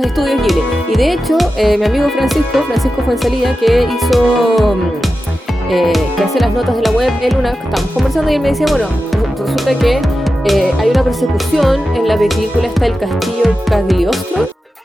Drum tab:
SD |--o---o-|--o---o-|--o---o-|--o---o-|
BD |o-o-o-o-|o-o-o-o-|o-o-o-o-|o-o-o-o-|

SD |--o---o-|--o---o-|--o---o-|--o---o-|
BD |o--o----|o--ooo--|o--o----|o--ooo--|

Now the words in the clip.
estudios Ghibli. Y de hecho, mi amigo Francisco, Francisco Fuensalida, que hizo... mm, eh, que hace las notas de la web, él una vez que estábamos conversando y él me decía, bueno, re- resulta que eh, hay una persecución en la película está el castillo Cagliostro